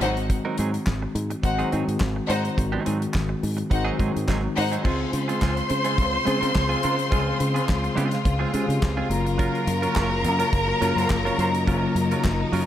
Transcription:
0.01 G#1 D#3 F#3 G#3 C4 D#4 F#4 G#4 C5 F#5, closed hi-hat
0.16 muted clean electric guitar stroke, closed hi-hat
0.30 muted clean electric guitar stroke, kick, closed hi-hat
0.45 F#3 C4 D#4 A#4
0.58 G#2 F#3 C4 D#4 G#4, closed hi-hat
0.73 muted clean electric guitar stroke, closed hi-hat
0.86 G#1, muted clean electric guitar stroke, kick, snare, clap
1.02 muted clean electric guitar stroke
1.15 G#2, closed hi-hat
1.30 muted clean electric guitar stroke, closed hi-hat
1.43 G#1 D#3 G#3 C4 D#4 F#4 C5 F#5, muted clean electric guitar stroke, kick, closed hi-hat
1.59 F#3 C4 D#4 G#4, closed hi-hat
1.72 G#2 D#3 F#3 G#3 C4 D#4 F#4 G#4, closed hi-hat
1.87 G#2, muted clean electric guitar stroke, closed hi-hat
2.00 G#1, muted clean electric guitar stroke, kick, snare, clap
2.16 muted clean electric guitar stroke
2.28 G#2 D#4 C5 F#5, closed hi-hat
2.43 muted clean electric guitar stroke, closed hi-hat
2.57 G#1 D#3 G#3 C4 F#4, muted clean electric guitar stroke, kick, closed hi-hat
2.72 F#3 C4 D#4 G#4
2.84 G#2 F#3 C4 D#4 G#4, closed hi-hat
3.00 muted clean electric guitar stroke, closed hi-hat
3.13 G#1, muted clean electric guitar stroke, kick, snare, clap
3.29 muted clean electric guitar stroke
3.43 G#2, open hi-hat
3.57 muted clean electric guitar stroke, closed hi-hat
3.70 G#1 D#3 G#3 C4 D#4 F#4 C5 F#5, muted clean electric guitar stroke, kick, closed hi-hat
3.85 F#3 C4 D#4 G#4
3.98 G#2 D#3 F#3 G#3 C4 D#4 G#4, kick, closed hi-hat
4.14 G#2, muted clean electric guitar stroke, closed hi-hat
4.28 G#1 F#3 C4 D#4 G#4, kick, snare, clap
4.44 muted clean electric guitar stroke
4.56 G#2 D#4 C5 F#5, muted clean electric guitar stroke, open hi-hat
4.72 F#3 C4 D#4 G#4, closed hi-hat
4.83 C#2 C#3 G#3 C4 F4 G#4 C5 C6, kick, crash
5.13 C#3, muted clean electric guitar stroke, closed hi-hat
5.28 G#3 C4 F4 G#4, closed hi-hat
5.41 C#2 G#3 C4 F4 G#4, kick, snare, clap
5.57 muted clean electric guitar stroke, closed hi-hat
5.69 C#3, muted clean electric guitar stroke, closed hi-hat
5.85 G#3 C4 F4 G#4, closed hi-hat
5.98 C#2, kick, closed hi-hat
6.13 muted clean electric guitar stroke
6.25 C#3 G#3 C4 F4 G#4, closed hi-hat
6.40 C#3 G#3 C4 F4 A#4, closed hi-hat
6.54 C#2, muted clean electric guitar stroke, kick, snare, clap
6.69 G#3 C4 F4 G#4, closed hi-hat
6.83 C#3 G#3 C4 F4 A#4, closed hi-hat
6.99 muted clean electric guitar stroke, closed hi-hat
7.11 C#2 C#3 G#3 C4 F4 G#4, kick, closed hi-hat
7.40 C#3, muted clean electric guitar stroke, closed hi-hat
7.54 G#3 C4 F4 G#4, closed hi-hat
7.69 C#2, kick, snare, clap
7.84 muted clean electric guitar stroke, closed hi-hat
7.95 C#3 G#3 C4 F4 G#4, closed hi-hat
8.11 muted clean electric guitar stroke, snare, closed hi-hat
8.24 C#2, muted clean electric guitar stroke, kick, closed hi-hat
8.39 G#3 C4 F4 G#4
8.53 C#3 G#3 C4 F4 G4 G#4, closed hi-hat
8.62 G#4
8.68 C#3, muted clean electric guitar stroke, closed hi-hat
8.82 C#2, muted clean electric guitar stroke, kick, snare, clap
8.97 G#3 C4 F4 G#4
9.09 F#1 C#3 F#3 A#3 F4 A#4 A#5, muted clean electric guitar stroke, closed hi-hat
9.25 muted clean electric guitar stroke, closed hi-hat
9.38 F#3 C#4 F4 A#4, kick, closed hi-hat
9.55 closed hi-hat
9.67 F#2, muted clean electric guitar stroke, closed hi-hat
9.82 F#3 C#4 F4 A#4, closed hi-hat
9.96 F#1 F#3 C#4 F4 A#4, kick, snare, clap
10.11 muted clean electric guitar stroke
10.24 F#2, muted clean electric guitar stroke, closed hi-hat
10.39 F#3 C#4 F4 A#4, closed hi-hat
10.53 F#1, kick, closed hi-hat
10.68 muted clean electric guitar stroke
10.81 F#2 C#3 F#3 A#3 C#4 F4 A#4, closed hi-hat
10.96 F#2 F#3 C#4 F4 C5, closed hi-hat
11.10 F#1, kick, snare, clap
11.25 F#3 C#4 F4 A#4, closed hi-hat
11.38 F#2 F#3 C#4 D#4 F4 C5, closed hi-hat
11.54 muted clean electric guitar stroke, closed hi-hat
11.66 F#1 C#3 F#3 A#3 C#4 F4 A#4, kick, closed hi-hat
11.95 F#2, muted clean electric guitar stroke, closed hi-hat
12.11 F#3 C#4 F4 A#4, closed hi-hat
12.24 F#1, kick, snare, clap
12.40 muted clean electric guitar stroke
12.52 F#2 F#3 C#4 F4 A#4, open hi-hat

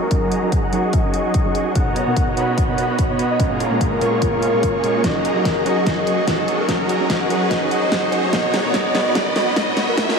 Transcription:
Already playing: riser
0.02 A#4
0.10 F#3 C#4 D#4 F#4 G#4 A#4 D#5 A#5, kick, closed hi-hat
0.32 closed hi-hat
0.42 F#3 C#4 D#4 A#4
0.52 kick, closed hi-hat
0.63 F#5
0.72 F#3 C#4 D#4 F#4 G#4 A#4 D#5 C#6, closed hi-hat
0.93 D#5, kick, closed hi-hat
1.04 F#3 C#4 D#4 A#4
1.14 closed hi-hat
1.34 kick, closed hi-hat
1.45 F#3 C#4 D#4 D#5
1.55 closed hi-hat
1.75 B2 B3 D#4 F#4 A#4 C#5 D#5 F#5 A#5, kick, closed hi-hat
1.96 closed hi-hat
2.06 B2 B3 D#4 A#4 F#5
2.17 kick, closed hi-hat
2.36 B2 B3 D#4 F#4 A#4 C#5 D#5 F#5 B5, closed hi-hat
2.58 kick, closed hi-hat
2.68 B2 B3 D#4 A#4 F#5
2.78 closed hi-hat
2.99 kick, closed hi-hat
3.09 B2 B3 D#4 C#5
3.19 closed hi-hat
3.31 D#5
3.39 A#2 G#3 A#3 C#4 F4 G#4 A#4 C#5 A#5, kick, closed hi-hat
3.60 closed hi-hat
3.71 A#2 G#3 C#4 A#4
3.81 kick, closed hi-hat
3.92 A#4
4.00 A#2 G#3 A#3 C#4 F4 G#4 A#4 C#5 C#6, closed hi-hat
4.22 A#4, kick, closed hi-hat
4.32 A#2 G#3 C#4 A#4
4.42 closed hi-hat
4.53 A#2 G#3 C#4 C#5
4.63 kick, closed hi-hat
4.83 A#2 G#3 C#4 D#5, closed hi-hat
5.03 F#3 C#4 D#4 F#4 G#4 A#4 D#5 A#5, kick, snare, closed hi-hat
5.25 closed hi-hat
5.35 F#3 C#4 D#4 A#4 D#5
5.45 kick, snare, closed hi-hat
5.65 F#3 C#4 D#4 F#4 G#4 A#4 D#5 C#6, closed hi-hat
5.86 kick, snare, closed hi-hat
5.97 F#3 C#4 D#4 A#4 D#5
6.07 closed hi-hat
6.28 kick, snare, closed hi-hat
6.38 F#3 C#4 D#4 D#5
6.48 closed hi-hat
6.60 A#4
6.68 F#3 C#4 D#4 F#4 G#4 A#4 D#5 A#5, kick, snare, closed hi-hat
6.89 closed hi-hat
7.00 F#3 C#4 D#4 A#4
7.10 kick, snare, closed hi-hat
7.21 F#5
7.29 F#3 C#4 D#4 F#4 G#4 A#4 D#5 C#6, closed hi-hat
7.51 D#5, kick, snare, closed hi-hat
7.61 F#3 C#4 D#4 A#4
7.71 closed hi-hat
7.92 kick, snare, closed hi-hat
8.02 F#3 C#4 D#4 D#5
8.12 closed hi-hat
8.32 B2 B3 D#4 F#4 A#4 C#5 D#5 A#5, kick, snare, closed hi-hat
8.54 snare, closed hi-hat
8.64 B2 B3 D#4 A#4 D#5
8.74 kick, snare, closed hi-hat
8.93 B2 B3 D#4 F#4 A#4 C#5 D#5 B5, snare, closed hi-hat
9.15 kick, snare, closed hi-hat
9.26 B2 B3 D#4 A#4 D#5
9.36 snare, closed hi-hat
9.56 kick, snare, closed hi-hat
9.67 B2 B3 D#4 C#5
9.77 snare, closed hi-hat
9.89 A#4
9.96 A#2 G#3 A#3 C#4 F4 G#4 A#4 C#5 A#5, kick, snare, closed hi-hat
10.09 snare

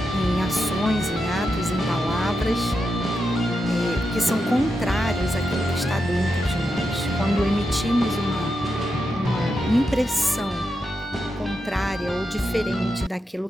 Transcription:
Already playing: D1 D2 A2 D3 A3 F#4 A4 D5 F#5 D6
0.22 D1 A2 D3 A3 F#4, kick, open hi-hat
0.53 D1 D2 A2 D3 A3 F#4, snare, open hi-hat
0.69 D3 A3 F#4
0.85 D1 A2 D3 A3 F#4 F#5, muted overdriven electric guitar stroke, open hi-hat
1.00 D3 A3 F#4, muted overdriven electric guitar stroke
1.16 D1 E5, open hi-hat
1.31 D3 A3 F#4
1.46 A1 A2 D3 A3 F#4, kick, open hi-hat
1.62 muted overdriven electric guitar stroke, snare
1.77 B1 D2 A2 D3 A3 F#4 D5, snare, open hi-hat
1.94 D3 A3 F#4
2.08 D1 A2 D3 A3 F#4, open hi-hat
2.23 D3 A3 F#4
2.37 A#2 F3 A#3 D4 F4 A#4 D5
2.41 A#1 F3 A#3 A#4 F5, kick, open hi-hat
2.70 A#3 D4 F4 A#4, kick, open hi-hat
2.75 D5
3.01 A#1 A#2 F3 A#3 D4 F4 A#4, open hi-hat
3.05 snare
3.16 A#3 D4 F4 A#4
3.23 C5
3.32 A#3 D4 F4 A#4, muted overdriven electric guitar stroke, open hi-hat
3.37 F5
3.48 A#3 D4 F4 A#4, muted overdriven electric guitar stroke
3.64 A#1, open hi-hat
3.79 A#3 D4 F4 A#4
3.94 A#1 A#3 D4 F4 A#4, kick, open hi-hat
4.10 muted overdriven electric guitar stroke
4.24 G2 A#2 F3 A#3 D4 F4 A#4, open hi-hat
4.29 snare
4.41 A#3 D4 F4 A#4
4.56 G1 A#3 D4 F4 A#4, open hi-hat
4.71 A#3 D4 F4 A#4
4.87 F1 F2 C3 F3 A3 C4 F4 C5 F5 A5, kick, open hi-hat
4.91 C6
5.19 F1 F3 A3 C4 F4, kick, open hi-hat
5.49 F1 F2 C3 F3 A3 C4 F4, snare, open hi-hat
5.64 F3 A3 C4 F4
5.81 F1 F3 A3 C4 F4 A5, muted overdriven electric guitar stroke, open hi-hat
5.96 F3 A3 C4 F4, muted overdriven electric guitar stroke
6.13 F1, open hi-hat
6.27 F3 A3 C4 F4
6.43 C2 F3 A3 C4 F4 F5, kick, open hi-hat
6.58 muted overdriven electric guitar stroke
6.62 snare
6.74 D1 F2 C3 F3 A3 C4 F4 F5, open hi-hat
6.78 snare
6.89 F3 A3 C4 F4
7.06 E1 F3 A3 C4 F4, open hi-hat
7.21 F3 A3 C4 F4 E5
7.37 D1 D2 A2 D3 A3 F#4 D5 F#5 D6, kick, open hi-hat
7.68 A2 D3 A3 F#4, kick, open hi-hat
8.00 D1 D2 A2 D3 A3 F#4, snare, open hi-hat
8.15 D3 A3 F#4
8.30 A2 D3 A3 F#4, muted overdriven electric guitar stroke, open hi-hat
8.45 D3 A3 F#4, muted overdriven electric guitar stroke
8.61 D1, snare
8.77 D3 A3 F#4, snare
8.93 D1 A2 D3 A3 F#4, high tom
9.10 muted overdriven electric guitar stroke, high tom
9.24 B1 D2 A2 D3 A3 F#4 B4, mid tom
9.39 D3 A3 F#4, mid tom
9.55 D1 A2 D3 A3 F#4 A#4, floor tom
9.71 D3 A3 F#4, floor tom
9.88 G1 G2, kick, crash
10.18 G1 D5
10.50 G1 G4, open hi-hat
10.67 C#5
10.81 G1 D4 F#5
11.13 G1 A#3 F#5, snare, open hi-hat
11.45 G4 G5
11.75 G1 A#3, kick, open hi-hat
12.07 G1 G4 F5
12.38 A#1 A#2, kick, open hi-hat
12.69 A#1
12.73 E5
13.00 A#1 A#4, kick, open hi-hat

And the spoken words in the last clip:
em ações, em atos, em palavras é, que são contrários àquilo que está dentro de nós. Quando emitimos uma, uma impressão contrária ou diferente daquilo